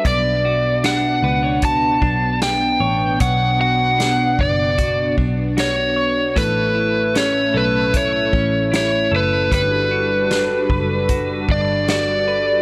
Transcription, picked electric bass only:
\new Staff \with { instrumentName = "Picked electric bass" } { \clef bass \time 4/4 \key b \minor \tempo 4 = 76 b,,4. cis,4 b,,4 a,,8 | b,,4. fis,,4 b,,4. | a,,4. b,,4 a,,4 fis,,8 | g,,4. fis,,4 g,,4. | }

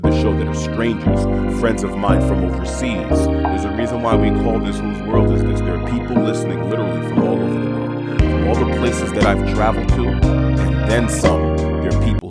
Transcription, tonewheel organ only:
<<
  \new Staff \with { instrumentName = "Tonewheel organ" } { \time 6/8 \key ees \major \tempo 4. = 59 << { g'4. f'4. | ees'4. g''4.~ | g''4. f'4. | <bes, g'>4. aes'4. |
c''8 bes'4 f'4 g'8 | bes'4 r2 | } \\ { c'4. b4. | c'4. des'4. | c'4. ces'4. | bes4. c'4. |
g'8 g'4 d'4. | <c' ees'>4. r4. | } >> }
  \new Staff \with { instrumentName = "Tonewheel organ" } { \clef bass \time 6/8 \key ees \major << { bes4. g4. | bes2. | aes2. | g4. r4. |
<f g c'>4. <f b>4. | <ees bes d''>4. <f g des'>4. | } \\ { ees4. f4.~ | f4. ees4.~ | ees2.~ | ees4. d4. |
r2. | r2. | } >> }
>>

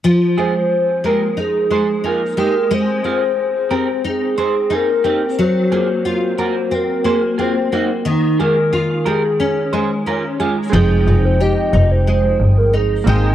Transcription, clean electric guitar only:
\new Staff \with { instrumentName = "Clean electric guitar" } { \time 4/4 \key f \minor \tempo 4 = 90 r8 <f' aes'>16 r8. <g' bes'>16 r8. <aes' c''>16 r16 <f' aes'>16 r16 <ees' g'>16 r16 | r8 <f' aes'>16 r8. <g' bes'>16 r8. <aes' c''>16 r16 <ees' aes'>16 r16 <ees' g'>16 r16 | r8 <f' aes'>16 r8. <ges' bes'>16 r8. <aes' c''>16 r16 <f' aes'>16 r16 <ees' ges'>16 r16 | r8 <f' aes'>16 r8. <g' bes'>16 r8. <aes' c''>16 r16 <f' bes'>16 r16 <f' aes'>16 r16 |
r1 | }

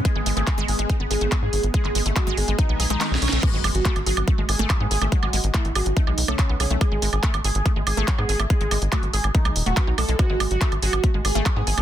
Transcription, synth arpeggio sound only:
\new Staff \with { instrumentName = "Synth arpeggio sound" } { \time 4/4 \key gis \phrygian \tempo 4 = 142 gis16 gis16 gis16 a16 gis16 gis16 r16 gis16 dis'16 b16 gis16 a16 gis16 r8. | gis16 gis16 gis16 a16 gis16 gis16 r16 gis16 dis'16 b16 gis'16 gis16 gis16 r8 a16 | gis16 gis16 gis16 r16 a16 r16 gis'16 r16 a16 gis16 r16 a16 fis16 b16 gis'16 a16 | gis16 gis16 gis16 r16 a16 r16 gis'16 r16 a16 gis16 r16 a16 fis16 b16 gis'16 a16 |
gis16 gis16 gis16 r16 a16 r16 gis'16 r16 a16 gis16 r16 a16 fis16 b16 gis'16 a16 | gis16 gis16 gis16 r16 a16 r16 gis'16 r16 a16 gis16 r16 a16 b16 dis'16 gis16 gis16 | gis16 gis16 gis16 r16 a16 r16 gis'16 r16 a16 gis16 r16 a16 fis16 b16 gis'16 a16 | }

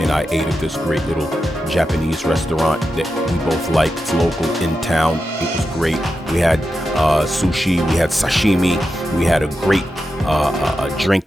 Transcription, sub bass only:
\new Staff \with { instrumentName = "Sub bass" } { \clef bass \time 4/4 \key f \minor \tempo 4 = 130 r1 | r1 | r1 | f,,8. f,,4~ f,,16 f,,16 f,,8 f,,8 f,,8. |
f,,8. f,,4~ f,,16 f,,16 f,,8 f,,8 f,,8. | f,,8. f,,4~ f,,16 f,,16 f,,8 f,,8 f,,8. | }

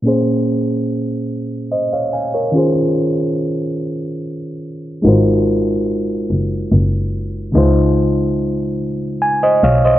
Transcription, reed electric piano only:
\new Staff \with { instrumentName = "Reed electric piano" } { \time 6/8 \key bes \minor \tempo 4. = 48 << { r2 <c'' ees''>16 <des'' f''>16 <f'' aes''>16 <bes' des''>16~ | <bes' des''>16 r2 r8. | r2. | r2 aes''16 <c'' ees''>16 <des'' f''>16 <c'' ees''>16 | } \\ { <bes, bes des' aes' c''>2. | <ees des' f' aes' c''>2. | <aes ees' f' ges' bes' c''>2. | <des aes ees' f' c''>2. | } >> }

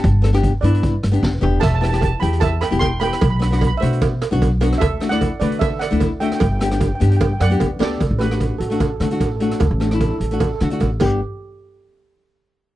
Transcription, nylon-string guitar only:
\new Staff \with { instrumentName = "Nylon-string guitar" } { \time 4/4 \key d \mixolydian \tempo 4 = 150 r8 <b d' a'>16 <b d' g'>8 r16 <b d' e'>8. r8 <b d' g'>8 r16 <b d' g'>8 | r8 <b e' g'>16 <b e' g'>8 r16 <b e' g'>8. r8 <b e' g'>8 r16 <b e' g'>8 | r8 <b d' fis'>16 <b d' fis'>8 r16 <a d' fis'>8. r8 <b d' fis'>8 r16 <b d' fis'>8 | r8 <a d' fis'>16 <a d' e'>8 r16 <a d' fis'>8. r8 <a d' e'>8 r16 <a d' fis'>8 |
r8 <b d' g'>16 <b d' g'>8 r16 <b d' g'>8. r8 <b d' g'>8 r16 <b d' g'>8 | r8 <a d' fis'>16 <a d' fis'>8 r8 <a d' fis'>8 r16 <a d' fis'>16 <a d' fis'>8 r16 <a d' fis'>8 | r8 <a d' fis'>16 <a d' e'>8 r8 <a d' fis'>8 r16 <a d' fis'>16 <a d' fis'>8 r16 <b d' g'>8 | r1 | }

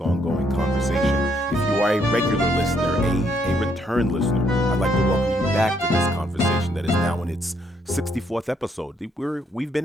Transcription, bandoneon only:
\new Staff \with { instrumentName = "Bandoneon" } { \time 4/4 \key f \minor \tempo 4 = 123 r4 <c' c''>8. <des' des''>4~ <des' des''>16 <ees' ees''>4 | <d' d''>8. <f' f''>8. <ees' ees''>8 <des' des''>8 <des' des''>4 r8 | r4 <b b'>8. <c' c''>4~ <c' c''>16 <e' e''>8 <g' g''>16 <f' f''>16 | <f' aes' c''>8 r8 <f' aes' c''>8 r8 <f' aes' c''>8 r4. |
r1 | }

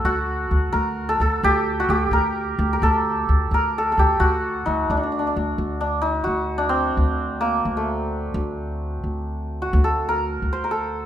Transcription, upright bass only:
\new Staff \with { instrumentName = "Upright bass" } { \clef bass \time 6/8 \tempo 4. = 87 d,4 d,8 d,4 d,8 | d,4 d,8 d,4 d,8 | d,4 d,8 d,4 d,8 | d,4 d,8 d,4 d,8 |
d,4. d,4. | d,4. d,4. | d,4. d,4. | d,4. d,4. | }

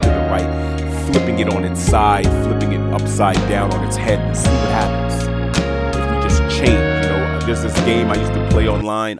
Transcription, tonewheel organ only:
\new Staff \with { instrumentName = "Tonewheel organ" } { \time 6/8 \key bes \minor \tempo 4. = 54 <ees bes des' f''>2. | <ees aes des' ges'>4. <ges bes c' aes'>4. | <f bes des' aes'>2. | <ges des' ees' bes'>4. <f c' ees' a'>4. | }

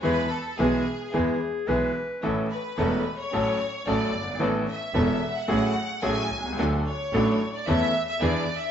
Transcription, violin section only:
\new Staff \with { instrumentName = "Violin section" } { \time 4/4 \key a \major \tempo 4 = 110 b'8 a'8 gis'4 r2 | r8 b'4~ b'16 cis''4~ cis''16 d''4 | r8 e''4~ e''16 fis''4~ fis''16 gis''4 | r8 cis''4~ cis''16 d''16 e''8. e''16 \tuplet 3/2 { d''4 e''8 } | }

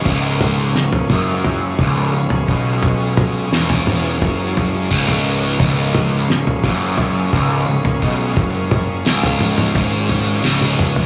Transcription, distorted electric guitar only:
\new Staff \with { instrumentName = "Distorted electric guitar" } { \clef bass \time 4/4 \key des \mixolydian \tempo 4 = 87 des,4 des,8 ges,4 des,8 des,8 ces8~ | ces4 fes,4 ges,4 des,4 | des,4 des,8 ges,4 des,8 des,8 ces8 | ges,4 des,4 aes,4 des,4 | }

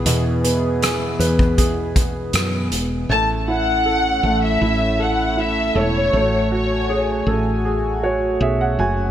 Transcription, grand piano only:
\new Staff \with { instrumentName = "Grand piano" } { \time 4/4 \key a \major \tempo 4 = 79 << { r1 | r1 | r2 r8 cis''8 e''16 fis''16 gis''8 | } \\ { b,8 b8 gis'8 b'8 gis'2 | a8 e'8 a'8 a8 e'8 a'8 e'8 a'8 | a8 fis'8 gis'8 a'8 gis'8 fis'8 gis'8 fis'8 | } >> }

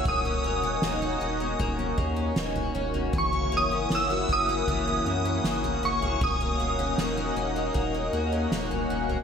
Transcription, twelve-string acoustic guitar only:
\new Staff \with { instrumentName = "Twelve-string acoustic guitar" } { \time 4/4 \key dis \phrygian \tempo 4 = 78 ais16 cis'16 ais16 cis'16 ais16 fis'16 cis'16 ais16 ais16 cis'16 ais16 cis'16 ais16 fis'16 cis'16 ais16 | e16 cis'16 ais16 cis'16 ais16 fis'16 cis'16 ais16 e16 cis'16 ais16 cis'16 ais16 fis'16 cis'16 ais16 | ais16 cis'16 ais16 cis'16 ais16 fis'16 cis'16 ais16 ais16 cis'16 ais16 cis'16 ais16 fis'16 cis'16 ais16 | }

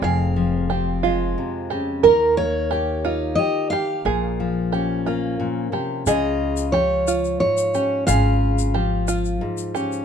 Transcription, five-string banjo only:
\new Staff \with { instrumentName = "Five-string banjo" } { \time 3/4 \key des \lydian \tempo 4 = 90 aes'4 g'8 f'4 g'8 | bes'4 g'8 f'4 g'8 | aes'4 g'8 f'4 g'8 | aes'4 g'8 f'4 g'8 |
aes'4 g'8 f'4 g'8 | }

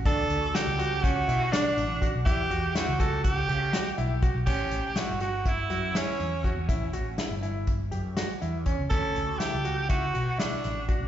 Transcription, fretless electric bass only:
\new Staff \with { instrumentName = "Fretless electric bass" } { \clef bass \time 9/8 \key a \mixolydian \tempo 4. = 81 d,8 d,8 r16 cis,4~ cis,16 b,8 r8 a,,8. b,,16 | e,8 e,8 r16 cis,4~ cis,16 cis8 r8 b,,8. b,,16 | a,,8 a,,8 r16 g,,4~ g,,16 fis,8 r8 e,8. e,16 | a,,8 a,,8 r16 g,,4~ g,,16 fis,8 r8 e,8. cis,16 |
d,8 d,8 r16 cis,4~ cis,16 b,8 r8 a,,8. a,,16 | }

